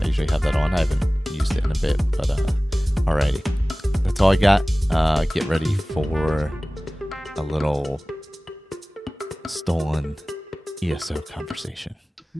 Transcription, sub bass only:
X:1
M:4/4
L:1/16
Q:"Swing 16ths" 1/4=123
K:Cmix
V:1 name="Sub bass" clef=bass
z2 G,,, G,,, z2 G,,, G,,, z3 G,,, z G,,, D,,, G,,, | z2 G,,, G,,, z2 G,,, G,,, z2 A,,, z2 G,,, z G,,, | z2 G,,, G,,, z2 G,,, G,,, z2 D,,, z3 G,, z | z16 |
z16 | z16 |]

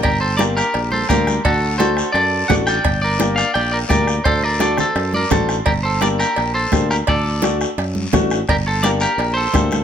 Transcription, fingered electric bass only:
X:1
M:4/4
L:1/8
Q:1/4=171
K:Gm
V:1 name="Fingered electric bass" clef=bass
G,,,4 B,,,2 D,,2 | D,,4 ^F,,2 A,,,2 | G,,,4 B,,,2 D,,2 | D,,4 ^F,,2 A,,,2 |
G,,,4 B,,,2 D,,2 | D,,4 ^F,,2 A,,,2 | G,,,4 B,,,2 D,,2 |]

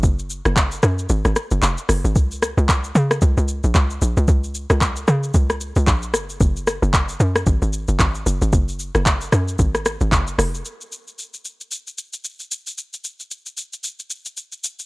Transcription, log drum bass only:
X:1
M:4/4
L:1/16
Q:"Swing 16ths" 1/4=113
K:Gblyd
V:1 name="Log drum bass" clef=bass
G,,,3 G,,,3 G,,2 A,,, A,,, z G,,, F,,, z G,,, A,,, | D,,3 D,,3 D,2 D,, D,,2 B,,, D,,2 B,,, D,, | D,,3 D,,3 D,2 D,,3 D,, B,,,2 G,,,2 | G,,,3 G,,,3 G,,2 A,,, A,,,2 G,,, A,,,2 G,,, A,,, |
G,,,3 G,,,3 G,,2 A,,,3 A,,, G,,,2 F,,,2 | z16 | z16 |]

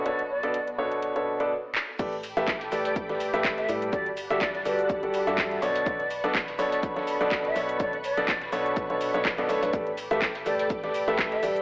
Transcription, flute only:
X:1
M:4/4
L:1/16
Q:"Swing 16ths" 1/4=124
K:Bm
V:1 name="Flute"
d z d3 z8 z3 | z6 d d z4 z e z2 | d z3 d d B z6 z d2- | d4 z2 d d z4 z e z2 |
d z d3 z8 z3 | z6 d d z4 z e z2 |]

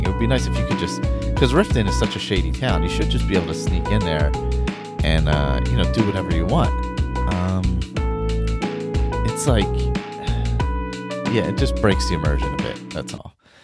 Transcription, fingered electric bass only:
X:1
M:4/4
L:1/16
Q:"Swing 16ths" 1/4=91
K:Bdor
V:1 name="Fingered electric bass" clef=bass
B,,,4 z2 A,,,2 z2 B,,,2 z2 B,,, z | A,,,4 z2 A,,,2 z2 B,,,2 z2 ^A,,,2 | B,,,4 z2 A,,,2 z2 B,,,2 z2 B,,, z | A,,,4 z2 A,,,2 z2 B,,,2 z2 ^A,,,2 |
z16 |]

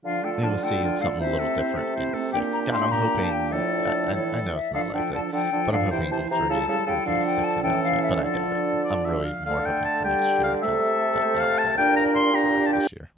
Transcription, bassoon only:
X:1
M:6/8
L:1/8
Q:3/8=103
K:Dm
V:1 name="Bassoon" clef=bass
D,6 | C,6 | B,,6 | A,,4- A,, z |
D, D, D, D, D, D, | C, C, C, ^C, C, C, | D,3 A,,3 | D,4- D, z |
D,6 | C,6 | B,,6 |]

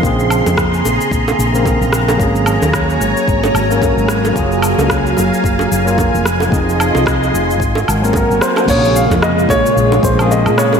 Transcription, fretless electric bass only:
X:1
M:4/4
L:1/16
Q:"Swing 16ths" 1/4=111
K:Bbm
V:1 name="Fretless electric bass" clef=bass
B,,,3 F,,3 B,,, z B,,,2 B,,,3 B,,,3 | A,,,3 E,,3 A,,, z A,,,2 A,,,3 A,,,3 | G,,,3 D,,3 G,,, z G,,,2 G,,,3 F,,,3 | F,,,3 C,,3 F,,,2 A,,,2 A,,,3 A,,, z2 |
B,,,3 F,,3 B,,, z B,,,2 B,,,3 B,,3 |]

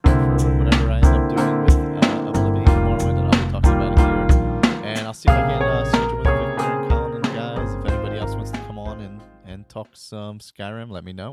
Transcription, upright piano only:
X:1
M:4/4
L:1/16
Q:"Swing 16ths" 1/4=92
K:Bbdor
V:1 name="Upright piano"
z16 | z16 | f2 d2 B2 d2 A2 B2 z4 | c2 B2 A2 c6- c z3 |]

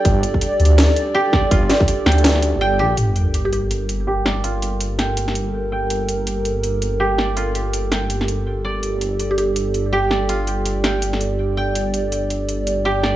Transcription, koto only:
X:1
M:4/4
L:1/8
Q:"Swing 16ths" 1/4=164
K:Gm
V:1 name="Koto"
z6 G d | F z2 g3 g G | z6 G d | F z2 g4 g |
z6 G d | F z2 g4 d | z6 G d | F z2 g4 g |
z6 G d |]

